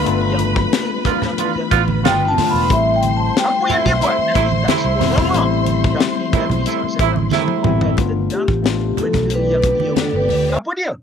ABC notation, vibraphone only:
X:1
M:4/4
L:1/16
Q:1/4=91
K:Gmix
V:1 name="Vibraphone"
z12 (3g2 a2 b2 | (3e2 g2 a2 g2 e8- e2- | e12 z4 | z2 G4 A2 B4 A B2 c |]